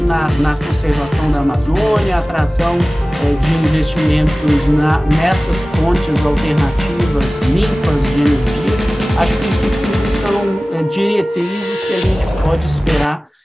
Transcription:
Already playing: supersaw synth G2 D3 A#3 G4 D5, grand piano F4, riser
0.07 closed hi-hat
0.19 cross-stick
0.28 supersaw synth D2 A3 F4 A4, grand piano A4, kick, snare, closed hi-hat
0.49 closed hi-hat
0.53 closed hi-hat
0.56 closed hi-hat
0.61 grand piano A4, snare
0.70 kick, closed hi-hat
0.91 grand piano A4, snare, closed hi-hat
1.12 grand piano G4, kick, snare, closed hi-hat
1.24 cross-stick
1.33 grand piano D4, closed hi-hat
1.54 kick, closed hi-hat
1.66 grand piano D4
1.75 snare, closed hi-hat
1.87 cross-stick
1.96 supersaw synth F2 C3 A3 C5, grand piano C5, kick, snare, closed hi-hat
2.17 closed hi-hat
2.21 closed hi-hat
2.24 closed hi-hat
2.29 grand piano C5
2.38 kick, closed hi-hat
2.59 grand piano C5, snare, closed hi-hat
2.80 grand piano A#4, kick, snare, closed hi-hat
3.01 grand piano G4, closed hi-hat
3.13 snare
3.22 kick, closed hi-hat
3.34 grand piano G4
3.43 snare, closed hi-hat
3.54 cross-stick
3.64 supersaw synth C2 G3 D#4 G4, grand piano C5, kick, snare, closed hi-hat
3.85 closed hi-hat
3.89 closed hi-hat
3.92 closed hi-hat
3.96 grand piano C5, snare
4.06 kick, closed hi-hat
4.27 grand piano C5, snare, closed hi-hat
4.48 grand piano A#4, kick, snare, closed hi-hat
4.59 cross-stick
4.69 grand piano A4, closed hi-hat
4.90 kick, closed hi-hat
5.01 grand piano G4
5.11 snare, closed hi-hat
5.22 cross-stick
5.32 supersaw synth G2 D3 A#3 D5, grand piano A#4, kick, snare, closed hi-hat
5.53 snare, closed hi-hat
5.57 closed hi-hat
5.60 closed hi-hat
5.64 grand piano A#4
5.74 kick, snare, closed hi-hat
5.95 grand piano A#4, snare, closed hi-hat
6.16 grand piano A#4, kick, snare, closed hi-hat
6.37 snare, closed hi-hat
6.48 grand piano A#4
6.58 kick, snare, closed hi-hat
6.79 grand piano A#4, snare, closed hi-hat
7.00 supersaw synth D2 A3 F4 A4, grand piano A4, kick, snare, closed hi-hat
7.21 snare, closed hi-hat
7.25 closed hi-hat
7.28 closed hi-hat
7.32 grand piano A4
7.42 kick, snare, closed hi-hat
7.63 grand piano A4, snare, closed hi-hat
7.84 grand piano A4, kick, snare, closed hi-hat
8.05 snare, closed hi-hat
8.16 grand piano A4
8.26 kick, snare, closed hi-hat
8.47 grand piano A4, snare, closed hi-hat
8.67 supersaw synth F2 C3 C5, grand piano A4, kick, snare, closed hi-hat
8.79 snare
8.89 snare, closed hi-hat
8.92 closed hi-hat
8.96 closed hi-hat
9.00 grand piano A4, snare
9.09 grand piano A4, kick, snare, closed hi-hat
9.21 snare
9.30 snare, closed hi-hat
9.42 grand piano A4, snare
9.51 grand piano A4, kick, snare, closed hi-hat
9.63 snare
9.72 snare, closed hi-hat
9.84 grand piano A4, snare
9.93 grand piano A4, kick, snare, closed hi-hat
10.05 snare
10.14 snare, closed hi-hat
10.26 grand piano A4, snare
10.35 grand piano A#4
10.56 grand piano A#4
10.77 grand piano A#4
10.98 grand piano A#4
11.19 grand piano A#4, reverse cymbal
11.40 grand piano A#4
11.61 grand piano A#4
11.82 grand piano A#4
12.03 wobble bass G1, kick, closed hi-hat, crash, impact
12.24 closed hi-hat
12.28 closed hi-hat
12.31 closed hi-hat
12.45 detuned saw bass D2, closed hi-hat
12.66 closed hi-hat
12.78 detuned saw bass G1
12.87 snare, closed hi-hat

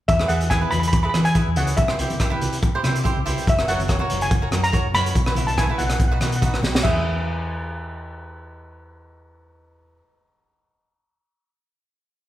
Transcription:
0.08 fingered electric bass E2, steel pan E5, kick, closed hi-hat
0.20 cavaquinho E4 G#4 B4, cross-stick
0.28 fingered electric bass E2, cavaquinho E4 G#4 B4, steel pan F#5, closed hi-hat
0.41 closed hi-hat
0.50 cavaquinho E4 G#4 B4, steel pan G#5, kick, cross-stick, closed hi-hat
0.61 cavaquinho E4 G#4 B4, high conga
0.71 fingered electric bass E2, steel pan B5, closed hi-hat, low conga
0.80 steel pan B5, closed hi-hat
0.88 steel pan B5
0.93 steel pan B5, kick, closed hi-hat
1.03 cavaquinho E4 G#4 B4, steel pan B5
1.09 steel pan B5
1.14 fingered electric bass E3, cavaquinho E4 G#4 B4, cross-stick, closed hi-hat, high conga
1.25 steel pan G#5, closed hi-hat
1.35 cavaquinho E4 G#4 B4, kick, closed hi-hat
1.47 fingered electric bass E2
1.56 fingered electric bass C#2, cavaquinho E4 G#4 C#5, steel pan F#5, closed hi-hat, low conga
1.67 closed hi-hat
1.77 fingered electric bass C2, steel pan E5, kick, closed hi-hat
1.88 cavaquinho E4 G4 C5, cross-stick
1.99 fingered electric bass C2, cavaquinho E4 G4 C5, closed hi-hat
2.10 closed hi-hat, high conga
2.20 cavaquinho E4 G4 C5, kick, cross-stick, closed hi-hat
2.30 cavaquinho E4 G4 B4, high conga
2.41 fingered electric bass C2, closed hi-hat, low conga
2.53 closed hi-hat
2.63 kick, closed hi-hat
2.75 cavaquinho E4 G4 C5
2.83 fingered electric bass C3, cavaquinho E4 G4 C5, cross-stick, closed hi-hat, high conga
2.95 closed hi-hat
3.04 cavaquinho E4 G4 C5, kick, closed hi-hat
3.17 fingered electric bass C2
3.26 fingered electric bass C2, cavaquinho E4 G4 C5, closed hi-hat, low conga
3.38 closed hi-hat
3.47 fingered electric bass F#1, steel pan E5, kick, closed hi-hat
3.59 cavaquinho F#4 A#4 C#5, cross-stick
3.68 fingered electric bass F#1, cavaquinho F#4 A#4 C#5, steel pan F#5, closed hi-hat
3.79 closed hi-hat, high conga
3.88 cavaquinho F#4 A#4 C#5, kick, cross-stick, closed hi-hat
3.99 cavaquinho F#4 A#4 C#5, high conga
4.09 fingered electric bass F#1, closed hi-hat, low conga
4.21 steel pan G#5, closed hi-hat
4.31 kick, closed hi-hat
4.42 cavaquinho F#4 A#4 C#5
4.51 fingered electric bass F#2, cavaquinho F#4 A#4 C#5, cross-stick, closed hi-hat, high conga
4.64 steel pan A#5, closed hi-hat
4.72 cavaquinho F#4 A#4 C#5, kick, closed hi-hat
4.85 fingered electric bass F#1
4.94 fingered electric bass F#2, cavaquinho F#4 A#4 C#5, steel pan B5, closed hi-hat, low conga
5.06 closed hi-hat
5.15 fingered electric bass B1, kick, closed hi-hat, low conga
5.26 cavaquinho E4 F#4 B4, cross-stick, high conga
5.35 fingered electric bass B1, cavaquinho E4 F#4 B4, closed hi-hat, high conga, low conga
5.46 steel pan A5, closed hi-hat, high conga
5.58 cavaquinho E4 F#4 B4, steel pan G#5, kick, cross-stick, closed hi-hat
5.67 cavaquinho E4 F#4 B4, high conga
5.78 fingered electric bass B1, steel pan F#5, closed hi-hat, low conga
5.87 steel pan F#5, cross-stick, closed hi-hat
5.93 steel pan F#5
5.99 fingered electric bass B1, steel pan F#5, kick, closed hi-hat
6.08 cavaquinho D#4 F#4, steel pan F#5
6.13 cavaquinho B4, steel pan F#5
6.20 fingered electric bass B2, cavaquinho D#4 F#4 B4, steel pan F#5, cross-stick, closed hi-hat, high conga
6.30 steel pan F#5, closed hi-hat
6.36 steel pan F#5
6.42 cavaquinho D#4 F#4 B4, kick, closed hi-hat
6.46 steel pan F#5
6.54 fingered electric bass B1, cross-stick
6.63 fingered electric bass B1, cavaquinho D#4 F#4 B4, snare, low conga
6.75 snare
6.82 fingered electric bass E2, cavaquinho E4 G#4, steel pan E5, kick, crash, high conga
6.87 cavaquinho B4

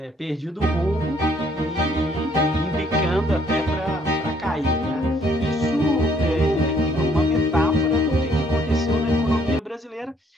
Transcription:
0.61 cello section D#2, double bass section D#2, viola section D#4, violin section G4 A#4
1.00 cello section D#2, violin section A#3, viola section D#4
1.19 cello section D#2, viola section D#4, violin section G4
1.39 cello section D#2, violin section D#4, viola section D#4
1.57 cello section D#2, violin section A#3, viola section D#4
1.75 cello section D#2, viola section D#4, violin section G4
1.94 cello section D#2, violin section D#4, viola section D#4
2.15 cello section D#2, violin section A#3, viola section D#4
2.34 cello section D#2, viola section D#4, violin section G4
2.53 cello section D#2, violin section D#4, viola section D#4
2.73 cello section D#2, violin section A#3, viola section D#4
2.91 cello section D#2, double bass section D#2, viola section D#4, violin section G4
3.29 cello section D#2, violin section A#3, viola section D#4
3.47 cello section D#2, viola section D#4, violin section G4
3.67 cello section D#2, violin section D#4, viola section D#4
3.86 cello section D#2, violin section A#3, viola section D#4
4.05 cello section D#2, viola section D#4, violin section G4
4.24 cello section D#2, violin section D#4, viola section D#4
4.44 cello section D#2, violin section A#3, viola section D#4
4.63 cello section D#2, french horn section A#3, viola section D#4, violin section G4
4.82 cello section D#2, french horn section C4, viola section D#4, violin section D#4
5.02 cello section D#2, violin section A#3, viola section D#4
5.21 cello section D#2, double bass section D#2, french horn section A#3, viola section G4, violin section A#4 D#5
5.41 cello section D#2, double bass section D#2, viola section G4, violin section A#4 D#5
5.60 cello section D#2, double bass section D#2, viola section G4, violin section A#4 D#5
5.79 cello section D#2, double bass section D#2, french horn section D#4, viola section G4, violin section A#4 D#5
5.99 cello section D#2, double bass section D#2, viola section G4, violin section A#4 D#5
6.18 cello section D#2, double bass section D#2, viola section G4, violin section A#4 D#5
6.37 double bass section D#2, cello section D#2, french horn section G4, viola section G4, violin section A#4 D#5
6.56 double bass section D#2, cello section D#2, french horn section D#4, viola section G4, violin section A#4 D#5
6.76 cello section D#2, double bass section D#2, viola section G4, violin section A#4 D#5
6.94 cello section D#2, double bass section D#2, french horn section F4, viola section G4, violin section A#4 D#5
7.14 cello section D#2, double bass section D#2, french horn section D#4, viola section G4, violin section A#4 D#5
7.34 cello section D#2, double bass section D#2, viola section G4, violin section A#4 D#5
7.52 cello section D#2, double bass section D#2, french horn section D#4, viola section G4, violin section A#4 D#5
7.72 cello section D#2, double bass section D#2, viola section G4, violin section A#4 D#5
7.90 double bass section D#2, cello section D#2, viola section G4, violin section A#4 D#5
8.09 double bass section D#2, cello section D#2, french horn section C4, viola section G4, violin section A#4 D#5
8.29 double bass section D#2, cello section D#2, french horn section A#3, viola section G4, violin section A#4 D#5
8.49 double bass section D#2, cello section D#2, viola section G4, violin section A#4 D#5
8.68 double bass section D#2, cello section D#2, french horn section A#3, viola section G4, violin section A#4 D#5
8.88 double bass section D#2, cello section D#2, viola section G4, violin section A#4 D#5
9.07 double bass section D#2, cello section D#2, viola section G4, violin section A#4 D#5
9.26 double bass section D#2, cello section D#2, french horn section A#3, viola section G4, violin section A#4 D#5
9.45 double bass section D#2, cello section D#2, french horn section C4, viola section G4, violin section A#4 D#5

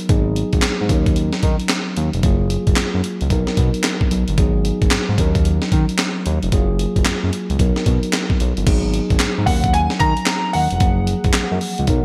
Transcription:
Already playing: tine electric piano F#3 B3 D#4 A#4
0.09 analog synth bass G#1, tine electric piano F#3 A#3 D#4 G#4, kick, closed hi-hat
0.16 tine electric piano B3
0.36 closed hi-hat
0.53 analog synth bass G#1, kick, closed hi-hat
0.62 analog synth bass G#2, snare, clap, closed hi-hat
0.81 analog synth bass G#2
0.89 analog synth bass D#2, tine electric piano F#3 C#4 D#4 A#4, kick, closed hi-hat
1.06 kick, closed hi-hat
1.16 closed hi-hat
1.33 snare
1.43 analog synth bass D#3, kick, closed hi-hat
1.60 closed hi-hat
1.69 snare, clap, closed hi-hat
1.97 analog synth bass D#2, closed hi-hat
2.13 analog synth bass F1, closed hi-hat
2.23 analog synth bass F#1, tine electric piano F#3 A#3 F4 G#4, kick, closed hi-hat
2.50 closed hi-hat
2.67 analog synth bass F#1, kick, closed hi-hat
2.76 analog synth bass F#2, snare, clap, closed hi-hat
2.94 analog synth bass F#2
3.04 closed hi-hat
3.21 analog synth bass C#2, closed hi-hat
3.30 analog synth bass B1, tine electric piano F#3 B3 D#4 A#4, kick, closed hi-hat
3.47 snare
3.57 analog synth bass B2, kick, closed hi-hat
3.74 closed hi-hat
3.84 snare, clap, closed hi-hat
4.01 kick
4.11 analog synth bass B1, closed hi-hat
4.28 analog synth bass G1, closed hi-hat
4.38 analog synth bass G#1, tine electric piano F#3 B3 D#4 G#4, kick, closed hi-hat
4.65 closed hi-hat
4.82 analog synth bass G#1, kick, closed hi-hat
4.91 analog synth bass G#2, snare, clap, closed hi-hat
5.09 analog synth bass G#2
5.18 analog synth bass D#2, tine electric piano F#3 C#4 D#4 A#4, kick, closed hi-hat
5.35 kick, closed hi-hat
5.45 closed hi-hat
5.62 snare
5.72 analog synth bass D#3, kick, closed hi-hat
5.89 closed hi-hat
5.98 snare, clap, closed hi-hat
6.26 analog synth bass D#2, closed hi-hat
6.43 analog synth bass F1, closed hi-hat
6.52 analog synth bass F#1, tine electric piano F#3 A#3 F4 G#4, kick, closed hi-hat
6.79 closed hi-hat
6.96 analog synth bass F#1, kick, closed hi-hat
7.05 analog synth bass F#2, snare, clap, closed hi-hat
7.23 analog synth bass F#2
7.33 closed hi-hat
7.50 analog synth bass C#2, closed hi-hat
7.58 analog synth bass B1, tine electric piano F#3 B3 D#4 A#4, kick, closed hi-hat
7.76 snare
7.86 analog synth bass B2, kick, closed hi-hat
8.03 closed hi-hat
8.13 snare, clap, closed hi-hat
8.30 kick
8.40 analog synth bass B1, closed hi-hat
8.57 analog synth bass G1, closed hi-hat
8.66 analog synth bass G#1, tine electric piano F#3 B3 D#4 G#4, kick, closed hi-hat, crash
8.94 closed hi-hat
9.10 analog synth bass G#1, kick, closed hi-hat
9.20 analog synth bass G#2, snare, clap, closed hi-hat
9.38 analog synth bass G#2
9.46 analog synth bass D#2, tine electric piano F#3 C#4 D#4 A#4, grand piano F#5, kick, open hi-hat
9.64 kick, closed hi-hat
9.73 grand piano G#5, closed hi-hat
9.90 snare
10.00 analog synth bass D#3, grand piano A#5, kick, closed hi-hat
10.17 closed hi-hat
10.26 snare, clap, closed hi-hat
10.53 analog synth bass D#2, grand piano F#5, open hi-hat
10.71 analog synth bass F1, closed hi-hat
10.80 analog synth bass F#1, tine electric piano F3 F#3 A#3 G#4, kick, closed hi-hat
11.07 closed hi-hat
11.24 analog synth bass F#1, kick, closed hi-hat
11.33 analog synth bass F#2, snare, clap, closed hi-hat
11.51 analog synth bass F#2
11.61 open hi-hat
11.78 analog synth bass C#2, closed hi-hat
11.87 analog synth bass B1, tine electric piano F#3 B3 D#4 A#4, kick, closed hi-hat

